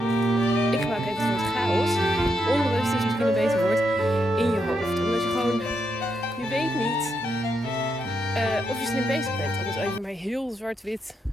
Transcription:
0.00 0.76 A#2 medium
0.00 0.78 G4 medium
0.00 0.37 A#4 medium
0.39 0.59 D5 medium
0.58 0.77 D#5 medium
0.77 0.86 D3 medium
0.77 3.18 A4 medium
0.98 1.06 C3 medium
1.17 1.37 A#2 medium
1.17 1.36 D4 medium
1.37 1.46 A2 medium
1.37 1.57 E4 medium
1.58 2.00 G2 medium
1.58 1.97 F4 medium
1.98 2.38 F2 medium
1.98 2.17 G4 medium
2.18 2.26 F4 medium
2.38 2.80 G2 medium
2.38 2.60 E4 medium
2.59 2.77 D4 medium
2.78 3.19 A#2 medium
2.78 3.18 C4 medium
3.18 3.98 A2 medium
3.18 3.27 C#4 medium
3.18 3.97 C#5 medium
3.39 3.59 D4 medium
3.60 4.01 E4 medium
3.99 4.39 G2 medium
3.99 4.60 A4 medium
3.99 4.79 C#5 medium
4.40 4.60 F2 medium
4.60 4.80 E2 medium
4.60 4.83 G4 medium
4.80 5.20 F2 medium
4.80 5.62 F4 medium
4.80 5.60 D5 medium
5.21 5.41 A2 medium
5.41 5.61 A#2 medium
5.61 6.39 A2 medium
5.61 6.44 C5 medium
5.61 6.00 D5 medium
6.01 6.09 F#5 medium
6.23 6.31 G5 medium
6.43 6.85 C3 medium
6.43 7.23 A4 medium
6.43 6.86 A5 medium
6.84 7.24 D3 medium
6.84 7.06 A#5 medium
7.04 7.25 A5 medium
7.24 7.66 A#2 medium
7.24 7.66 A#4 medium
7.24 7.43 G5 medium
7.44 7.52 F5 medium
7.64 8.06 C3 medium
7.64 8.05 A4 medium
7.64 8.04 E5 medium
8.04 8.46 G2 medium
8.04 8.47 A#4 medium
8.04 9.98 G5 medium
8.45 8.85 A2 medium
8.45 8.65 G4 medium
8.66 8.87 A4 medium
8.85 9.24 A#2 medium
8.85 9.25 A#4 medium
9.25 9.64 G2 medium
9.25 9.33 C5 medium
9.45 9.65 A#4 medium
9.65 9.98 A2 medium
9.65 9.73 A4 medium
9.85 9.93 G4 medium

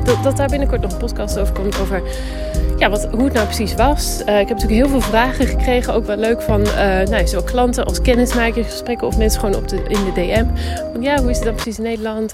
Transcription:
0.00 0.40 G#3 medium
0.00 2.51 G#3 medium
0.00 9.08 C4 medium
0.00 0.40 D#4 medium
0.00 0.41 G4 medium
0.00 9.08 G4 medium
0.00 0.45 C5 medium
0.00 0.53 G5 loud
0.08 0.48 G#2 loud
0.08 clap loud
0.08 closed hi-hat medium
0.49 1.29 G#1 loud
0.49 0.91 F5 loud
0.49 kick medium
0.49 closed hi-hat medium
0.90 1.70 D#5 loud
0.90 closed hi-hat medium
1.30 2.50 G#1 loud
1.30 2.47 G#3 medium
1.30 2.48 D#4 medium
1.30 2.49 G4 medium
1.30 2.49 C5 medium
1.30 kick medium
1.30 closed hi-hat medium
1.56 cross-stick medium
1.72 2.25 C5 loud
1.72 clap loud
1.72 closed hi-hat medium
2.13 closed hi-hat medium
2.29 3.41 D#5 loud
2.53 3.21 D#1 loud
2.53 4.09 D#3 medium
2.53 5.39 D#3 medium
2.53 5.39 A#3 medium
2.53 4.10 D#4 medium
2.53 4.11 G4 medium
2.53 2.63 B4 medium
2.53 4.04 D#5 medium
2.53 kick loud
2.53 closed hi-hat medium
2.63 4.15 C5 medium
2.96 closed hi-hat medium
3.20 3.75 D#2 loud
3.20 cross-stick medium
3.36 4.86 C5 medium
3.36 4.22 F5 loud
3.36 clap loud
3.36 closed hi-hat medium
3.78 4.18 D#1 loud
3.78 kick medium
3.78 closed hi-hat medium
4.19 5.05 G5 loud
4.19 closed hi-hat medium
4.59 5.39 D#1 loud
4.59 5.42 D#3 medium
4.59 5.41 D#4 medium
4.59 5.42 G4 medium
4.59 4.69 B4 medium
4.59 kick loud
4.59 closed hi-hat medium
4.69 5.43 C5 medium
4.85 cross-stick loud
5.01 5.59 D#5 loud
5.01 clap loud
5.01 closed hi-hat medium
5.41 6.05 G#1 loud
5.41 6.97 G#3 medium
5.41 9.08 G#3 medium
5.41 6.98 D#4 medium
5.41 6.99 G4 medium
5.41 6.99 C5 medium
5.41 kick loud
5.41 closed hi-hat medium
5.58 5.84 G5 loud
5.84 7.10 D#5 loud
5.84 closed hi-hat medium
6.25 closed hi-hat medium
6.49 6.65 G#2 loud
6.49 kick medium
6.49 cross-stick medium
6.66 7.05 G#1 loud
6.66 clap loud
6.66 closed hi-hat medium
7.07 7.86 G#1 loud
7.07 8.31 C5 loud
7.07 kick medium
7.07 closed hi-hat medium
7.19 closed hi-hat medium
7.31 closed hi-hat medium
7.39 closed hi-hat medium
7.48 closed hi-hat medium
7.87 8.68 G#1 loud
7.87 9.05 G#3 medium
7.87 9.06 D#4 medium
7.87 9.38 F4 medium
7.87 9.06 G4 medium
7.87 9.07 C5 medium
7.87 kick medium
7.87 closed hi-hat medium
8.14 cross-stick loud
8.18 9.60 A#4 medium
8.30 8.88 D#5 loud
8.30 clap loud
8.30 closed hi-hat medium
8.71 9.49 G4 medium
8.71 closed hi-hat medium
8.87 10.39 G5 loud
9.10 10.32 D#1 loud
9.10 10.67 D#3 medium
9.10 11.64 D#3 medium
9.10 11.64 A#3 medium
9.10 11.64 C4 medium
9.10 10.68 D#4 medium
9.10 11.64 G4 medium
9.10 10.68 G4 medium
9.10 10.69 C5 medium
9.10 kick loud
9.10 closed hi-hat medium
9.53 closed hi-hat medium
9.78 cross-stick medium
9.94 11.43 C5 medium
9.94 clap loud
9.94 closed hi-hat medium
10.36 10.75 D#2 loud
10.36 10.80 F5 loud
10.36 kick loud
10.36 closed hi-hat medium
10.77 11.60 D#5 loud
10.77 closed hi-hat medium
11.16 11.57 D#1 loud
11.16 11.64 D#3 medium
11.16 11.64 D#4 medium
11.16 11.64 G4 medium
11.16 11.64 C5 medium
11.16 kick medium
11.16 closed hi-hat medium
11.43 cross-stick loud
11.59 11.64 D#5 loud
11.59 11.64 D6 medium
11.59 clap loud
11.59 closed hi-hat medium

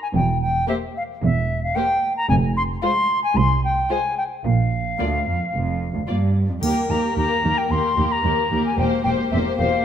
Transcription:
0.02 0.08 G#5 medium
0.15 0.57 E1 medium
0.15 0.57 E2 medium
0.15 0.41 G5 medium
0.41 0.68 G5 medium
0.68 0.77 A#3 soft
0.68 0.76 G4 medium
0.68 0.76 C5 medium
0.68 0.75 E5 medium
0.97 1.03 F5 medium
1.23 1.65 E1 medium
1.23 1.65 E2 medium
1.23 1.63 E5 medium
1.63 1.77 F5 medium
1.75 1.84 A#3 soft
1.75 1.85 G4 soft
1.75 1.84 C5 medium
1.75 2.16 G5 medium
2.17 2.28 A#5 medium
2.29 2.72 F1 medium
2.29 2.72 F2 medium
2.29 2.35 G#5 medium
2.57 2.63 C6 medium
2.83 2.91 G#3 medium
2.83 2.91 F4 medium
2.83 2.91 C5 medium
2.83 3.22 C6 medium
3.24 3.38 G#5 medium
3.36 3.79 C2 medium
3.36 3.63 C6 medium
3.64 3.93 G5 medium
3.89 3.99 G#3 soft
3.89 3.98 F4 soft
3.89 3.97 C5 medium
3.89 4.17 G#5 medium
4.18 4.24 G5 medium
4.44 4.87 A#1 medium
4.44 4.88 A#2 medium
4.44 6.31 F5 medium
4.99 5.25 D2 soft
4.99 5.07 A#3 soft
4.99 5.07 F4 soft
4.99 5.07 D5 soft
5.27 5.35 F2 medium
5.54 5.97 F1 medium
5.54 5.94 F2 medium
5.95 6.00 D2 soft
6.07 6.48 G2 medium
6.07 6.17 A#3 soft
6.07 6.15 F4 soft
6.07 6.16 D5 soft
6.49 6.63 F2 soft
6.62 6.70 D#2 soft
6.62 6.71 D#2 soft
6.62 6.89 A#3 soft
6.62 6.88 G4 soft
6.62 6.89 A#4 soft
6.62 6.92 G5 medium
6.62 triangle soft
6.89 6.98 D#2 soft
6.89 7.16 A#3 soft
6.89 7.15 G4 soft
6.89 7.16 A#4 soft
6.89 7.17 A#5 medium
7.16 7.24 D#2 soft
7.16 7.25 D#2 soft
7.16 7.43 A#3 soft
7.16 7.42 G4 soft
7.16 7.43 A#4 soft
7.16 7.59 A#5 medium
7.43 7.52 D#2 medium
7.43 7.52 D#2 soft
7.43 7.71 A#3 soft
7.43 7.70 G4 soft
7.43 7.69 A#4 soft
7.58 7.72 G5 medium
7.70 7.78 D#2 soft
7.70 7.79 D#2 medium
7.70 7.98 A#3 soft
7.70 7.96 G4 soft
7.70 7.96 A#4 soft
7.70 8.13 C6 medium
7.97 8.05 D#2 soft
7.97 8.06 D#2 soft
7.97 8.24 A#3 soft
7.97 8.22 G4 soft
7.97 8.23 A#4 soft
8.12 8.65 A#5 medium
8.23 8.32 D#2 soft
8.23 8.33 D#2 soft
8.23 8.51 A#3 soft
8.23 8.49 G4 soft
8.23 8.51 A#4 soft
8.50 8.59 D#2 soft
8.50 8.61 D#2 medium
8.50 8.78 A#3 soft
8.50 8.76 G4 soft
8.50 8.78 A#4 soft
8.65 8.78 G#5 medium
8.77 8.88 E1 medium
8.77 8.86 E2 medium
8.77 9.05 A#3 medium
8.77 9.03 G4 soft
8.77 9.03 C5 medium
8.77 8.85 G5 medium
9.04 9.14 E1 soft
9.04 9.13 E2 soft
9.04 9.32 A#3 soft
9.04 9.30 G4 soft
9.04 9.30 C5 medium
9.04 9.10 G5 medium
9.31 9.41 E1 soft
9.31 9.40 E2 medium
9.31 9.58 A#3 soft
9.31 9.57 G4 soft
9.31 9.57 C5 soft
9.31 9.38 E5 medium
9.57 9.67 E1 medium
9.57 9.67 E2 medium
9.57 9.85 A#3 soft
9.57 9.85 G4 soft
9.57 9.84 C5 soft
9.57 9.85 F5 medium

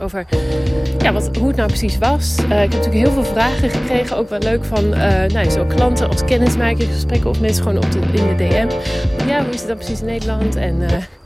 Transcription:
0.32 2.01 C2 medium
0.32 2.67 D#3 medium
0.32 2.68 C4 medium
0.32 2.69 D4 medium
0.32 2.69 A#4 medium
0.32 kick loud
0.32 closed hi-hat medium
0.52 closed hi-hat soft
0.67 kick medium
0.67 closed hi-hat medium
0.86 closed hi-hat soft
1.00 snare loud
1.00 closed hi-hat medium
1.34 closed hi-hat medium
1.69 kick medium
1.69 closed hi-hat medium
1.88 closed hi-hat soft
2.04 3.03 D#2 medium
2.04 closed hi-hat medium
2.38 snare loud
2.38 closed hi-hat medium
2.58 snare soft
2.71 3.02 D#3 medium
2.71 3.02 C4 medium
2.71 3.02 D4 medium
2.71 3.03 A#4 medium
2.71 closed hi-hat medium
3.04 5.40 D#3 medium
3.04 5.40 C4 medium
3.04 5.41 D4 medium
3.04 5.42 A#4 medium
3.04 kick medium
3.04 closed hi-hat medium
3.25 closed hi-hat soft
3.40 3.70 G1 medium
3.40 open hi-hat medium
3.59 kick medium
3.74 snare medium
3.74 closed hi-hat medium
3.94 snare soft
4.08 closed hi-hat medium
4.42 4.72 G1 medium
4.42 closed hi-hat medium
4.76 5.76 D#2 medium
4.76 closed hi-hat medium
4.96 snare soft
5.10 kick medium
5.10 closed hi-hat medium
5.30 closed hi-hat soft
5.44 5.75 D#3 medium
5.44 5.75 C4 medium
5.44 5.75 D4 medium
5.44 5.76 A#4 medium
5.44 kick medium
5.44 closed hi-hat medium
5.77 7.46 D2 loud
5.77 8.13 F3 medium
5.77 8.13 C4 medium
5.77 8.14 D4 medium
5.77 kick loud
5.77 closed hi-hat medium
5.81 8.15 A4 medium
5.97 closed hi-hat soft
6.12 kick medium
6.12 closed hi-hat medium
6.32 closed hi-hat soft
6.46 snare loud
6.46 closed hi-hat medium
6.81 closed hi-hat medium
7.15 kick loud
7.15 closed hi-hat medium
7.34 closed hi-hat soft
7.49 8.48 F2 medium
7.49 closed hi-hat medium
7.82 snare loud
7.82 closed hi-hat medium
8.03 snare soft
8.17 8.47 F3 medium
8.17 8.48 C4 medium
8.17 8.48 D4 medium
8.17 8.48 A4 medium
8.17 closed hi-hat medium
8.50 10.85 F3 medium
8.50 10.86 C4 medium
8.50 10.87 D4 medium
8.50 kick loud
8.50 closed hi-hat medium
8.54 10.87 A4 medium
8.70 closed hi-hat soft
8.85 9.16 A1 medium
8.85 open hi-hat medium
9.04 kick medium
9.19 snare loud
9.19 closed hi-hat medium
9.40 snare soft
9.53 closed hi-hat medium
9.87 10.23 D1 medium
9.87 closed hi-hat medium
10.21 10.97 C2 medium
10.21 closed hi-hat medium
10.41 snare soft
10.89 10.97 F3 medium
10.89 10.97 C4 medium
10.89 10.97 D4 medium
10.89 10.97 A4 medium
10.89 kick medium
10.89 closed hi-hat medium

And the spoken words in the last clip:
Over ja, wat, hoe het nou precies was. Uh, ik heb natuurlijk heel veel vragen gekregen. Ook wel leuk van nou, zowel klanten als kennismakersgesprekken. Of mensen gewoon op de, in de DM. Want ja, hoe is het dan precies in Nederland? En